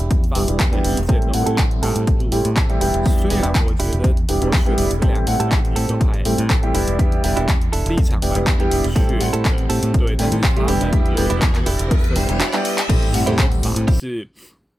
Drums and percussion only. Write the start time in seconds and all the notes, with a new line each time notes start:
0.11 kick, closed hi-hat
0.24 closed hi-hat
0.35 open hi-hat
0.48 closed hi-hat
0.60 kick, clap, closed hi-hat
0.73 closed hi-hat
0.84 open hi-hat
0.97 closed hi-hat
1.09 kick, closed hi-hat
1.22 closed hi-hat
1.34 open hi-hat
1.47 closed hi-hat
1.58 kick, clap, closed hi-hat
1.71 closed hi-hat
1.83 open hi-hat
1.96 closed hi-hat
2.07 kick, closed hi-hat
2.20 closed hi-hat
2.32 open hi-hat
2.45 closed hi-hat
2.57 kick, clap, closed hi-hat
2.70 closed hi-hat
2.81 open hi-hat
2.94 closed hi-hat
3.06 kick, closed hi-hat
3.19 closed hi-hat
3.30 open hi-hat
3.43 closed hi-hat
3.55 kick, clap, closed hi-hat
3.68 closed hi-hat
3.80 open hi-hat
3.93 closed hi-hat
4.04 kick, closed hi-hat
4.17 closed hi-hat
4.29 open hi-hat
4.42 closed hi-hat
4.53 kick, clap, closed hi-hat
4.66 closed hi-hat
4.78 open hi-hat
4.91 closed hi-hat
5.02 kick, closed hi-hat
5.15 closed hi-hat
5.27 open hi-hat
5.40 closed hi-hat
5.52 kick, clap, closed hi-hat
5.65 closed hi-hat
5.76 open hi-hat
5.89 closed hi-hat
6.01 kick, closed hi-hat
6.14 closed hi-hat
6.25 open hi-hat
6.38 closed hi-hat
6.50 kick, clap, closed hi-hat
6.63 closed hi-hat
6.75 open hi-hat
6.88 closed hi-hat
6.99 kick, closed hi-hat
7.12 closed hi-hat
7.24 open hi-hat
7.37 closed hi-hat
7.48 kick, clap, closed hi-hat
7.62 closed hi-hat
7.73 open hi-hat
7.86 closed hi-hat
7.98 kick, closed hi-hat
8.11 closed hi-hat
8.22 open hi-hat
8.35 closed hi-hat
8.47 kick, clap, closed hi-hat
8.60 closed hi-hat
8.71 open hi-hat
8.84 closed hi-hat
8.96 kick, closed hi-hat
9.09 closed hi-hat
9.21 open hi-hat
9.34 closed hi-hat
9.45 kick, clap, closed hi-hat
9.58 closed hi-hat
9.70 open hi-hat
9.83 closed hi-hat
9.94 kick, closed hi-hat
10.07 closed hi-hat
10.19 open hi-hat
10.32 closed hi-hat
10.43 kick, clap, closed hi-hat
10.57 closed hi-hat
10.68 open hi-hat
10.81 closed hi-hat
10.93 kick, closed hi-hat
11.06 closed hi-hat
11.17 open hi-hat
11.30 closed hi-hat
11.42 kick, clap, closed hi-hat
11.55 clap, closed hi-hat
11.66 open hi-hat
11.79 closed hi-hat
11.91 kick, closed hi-hat
12.04 closed hi-hat
12.16 open hi-hat
12.29 closed hi-hat
12.40 clap, closed hi-hat
12.53 clap, closed hi-hat
12.65 open hi-hat
12.78 clap, closed hi-hat
12.89 kick, closed hi-hat, crash
13.03 closed hi-hat
13.14 open hi-hat
13.27 closed hi-hat
13.39 kick, clap, closed hi-hat
13.52 closed hi-hat
13.63 open hi-hat
13.76 closed hi-hat
13.88 kick, closed hi-hat